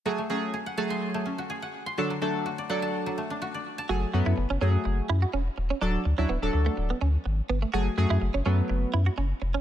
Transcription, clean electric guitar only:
X:1
M:4/4
L:1/16
Q:1/4=125
K:F#m
V:1 name="Clean electric guitar"
z16 | z16 | F z2 E z C C z3 E F C z2 C | D z2 C B, z2 A, z B, C z3 B, A, |
F z2 E z C C z3 E F C z2 C |]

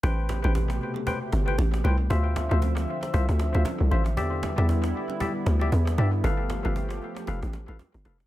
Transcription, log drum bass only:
X:1
M:4/4
L:1/16
Q:"Swing 16ths" 1/4=116
K:Am
V:1 name="Log drum bass" clef=bass
A,,,3 A,,,3 z4 G,,,2 A,,,2 C,,2 | D,,3 D,,3 z2 C,, D,,2 D,, z C,, A,,,2 | E,,3 E,,3 z4 D,,2 E,,2 G,,2 | G,,,3 G,,,3 z2 F,,, A,,,2 A,,, z G,,, F,,,2 |]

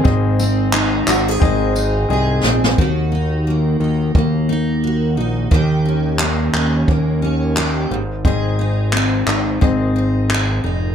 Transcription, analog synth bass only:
X:1
M:4/4
L:1/8
Q:"Swing 16ths" 1/4=88
K:Ebdor
V:1 name="Analog synth bass" clef=bass
A,,,3 A,,, A,,,2 C,, B,,, | E,,3 E,, E,,3 B,,, | E,,3 E,, E,,3 A,,,- | A,,,3 A,,, A,,,3 F,,, |]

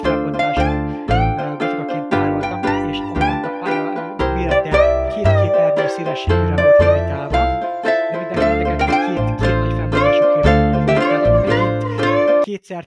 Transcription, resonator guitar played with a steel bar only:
X:1
M:4/4
L:1/16
Q:"Swing" 1/4=116
K:F
V:1 name="Resonator guitar played with a steel bar"
z2 f2 a4 g4 f3 z | z2 g2 =b4 a4 g3 z | z2 d2 e4 d4 c3 z | z2 d2 e4 f4 [Ae]4 |
[K:Dm] [Af]3 [Bg] [ca]4 [Fc]4 [Fd]4 | [Af]3 [Ge] [Fd]4 [Fc]4 [Fd]4 |]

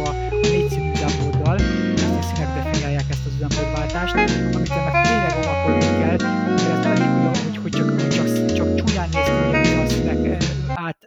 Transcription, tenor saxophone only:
X:1
M:4/4
L:1/8
Q:"Swing" 1/4=156
K:Abmix
V:1 name="Tenor saxophone"
z8 | z2 B,2 C E z2 | z2 E2 F A z2 | D F2 E D3 z |
C G2 E C3 z | z6 z D- | D E2 z4 C |]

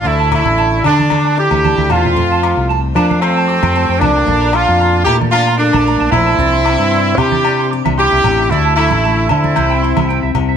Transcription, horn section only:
X:1
M:4/4
L:1/8
Q:"Swing 16ths" 1/4=114
K:F
V:1 name="Horn section"
E E2 D2 G2 F- | F2 z D C3 D- | D F2 G F D2 E- | E3 G2 z G2 |
E E2 E4 z |]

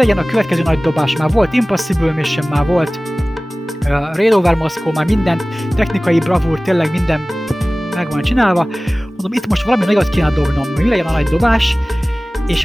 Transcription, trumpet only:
X:1
M:4/4
L:1/16
Q:"Swing 16ths" 1/4=95
K:Cdor
V:1 name="Trumpet"
c4 B4 G4 G2 F2 | G2 A4 z6 B4 | A4 F4 G2 A4 c d- | d4- d z6 z d4 |
d4 c4 B4 B2 G2 |]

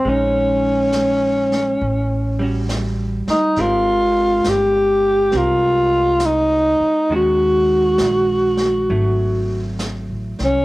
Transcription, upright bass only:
X:1
M:4/4
L:1/8
Q:"Swing" 1/4=68
K:Ablyd
V:1 name="Upright bass" clef=bass
B,,,4 =A,,,3 z | A,,,2 G,,,2 C,,3 z | E,,2 B,,,2 A,,,2- (3A,,, =A,,, C,, |]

